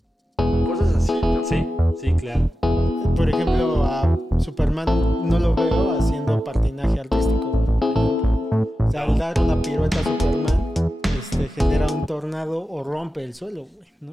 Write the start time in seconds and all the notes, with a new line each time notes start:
0.39 E1 B3 E4 G#4
0.53 E1
0.81 E1
0.95 E1
1.09 B3 E4 G#4
1.23 E1 B3 E4 G#4
1.51 E1
1.79 E2
2.07 E1
2.35 E1
2.63 E1 B3 E4 G#4
2.77 E1
3.05 E1
3.19 E1
3.33 B3 E4 G#4
3.47 E1 B3 E4 F#4
3.75 E1
4.03 E2
4.31 E1
4.59 E1
4.87 A1 C4 E4 A4
5.01 A1
5.29 A1
5.43 A1
5.57 C4 E4 A4
5.71 A1 C4 E4 A4
5.99 A1
6.27 A2
6.55 A1
6.83 A1
7.12 A1 C4 E4 A4
7.26 A1
7.54 A1
7.68 A1
7.82 C4 E4 G#4
7.96 A1 C4 E4 A4
8.24 A1
8.52 A2
8.80 A1
9.08 A1
9.36 E1 B3 E4 G#4, kick, closed hi-hat
9.50 E1
9.64 closed hi-hat
9.78 E1
9.92 E1, snare, closed hi-hat
10.06 B3 E4 G#4
10.20 E1 B3 E4 G#4, closed hi-hat
10.48 E1, kick, closed hi-hat
10.76 E2, closed hi-hat
11.04 E1, snare, closed hi-hat
11.32 E1, closed hi-hat
11.60 E1 B3 E4 G#4, kick, closed hi-hat
11.74 E1
11.88 closed hi-hat
12.02 E1